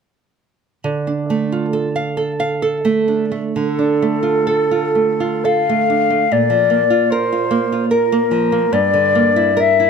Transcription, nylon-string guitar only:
0.84 D3
1.07 D4
1.30 A3
1.52 F4
1.73 A4
1.96 F5
2.17 A4
2.40 F5
2.62 A4
2.85 A3
3.08 D4
3.32 A3
3.56 D3
3.79 D4
4.02 A3
4.23 F4
4.47 A4
4.71 F4
4.95 A3
5.20 F4
5.45 A4
5.69 A3
5.90 D4
6.10 A3
6.32 A#2
6.50 F3
6.70 A#3
6.90 F4
7.12 A#4
7.32 F4
7.51 A#3
7.72 F4
7.91 A#4
8.12 A#3
8.31 F3
8.52 A#3
8.73 G2
8.94 D3
9.15 A#3
9.36 E4
9.57 A#4
9.80 E4

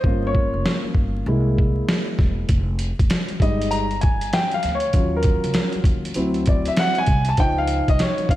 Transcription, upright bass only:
0.04 G1
0.54 F1
0.84 muted upright bass stroke
0.95 G1
1.26 C2
2.19 E1
2.49 F1
2.99 F1
3.30 muted upright bass stroke
3.40 G1
4.64 D2
4.94 D#2
5.44 C#2
5.75 muted upright bass stroke
5.84 D#2
6.16 D2
7.08 C2
7.88 C2
8.19 muted upright bass stroke
8.29 C#2

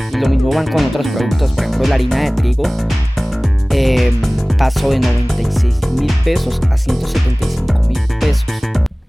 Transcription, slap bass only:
0.00 A2
0.13 A2
0.25 A1
0.52 A2
0.66 A2
0.78 A1
1.05 A2
1.20 A2
1.31 D2
1.58 A1
1.72 A1
2.11 A1
2.25 A1
2.38 D2
2.64 A1
2.78 A1
2.91 D2
3.17 A1
3.32 A1
3.44 G2
3.70 G1
3.84 G1
3.97 G2
4.23 G1
4.37 G1
4.50 G2
4.76 G1
4.90 G1
5.03 G2
5.29 G1
5.44 G1
5.82 E1
5.97 E1
6.09 E2
6.35 E1
6.50 E1
6.63 E2
6.89 E1
7.03 E1
7.16 E2
7.42 E1
7.56 E1
7.69 A1
7.95 A2
8.10 A2
8.22 A1
8.48 A2
8.63 A2
8.75 A1

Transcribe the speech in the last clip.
y lo mismo van con otros productos, por ejemplo, la harina de trigo em, pasó de 96 mil pesos a 175 mil pesos.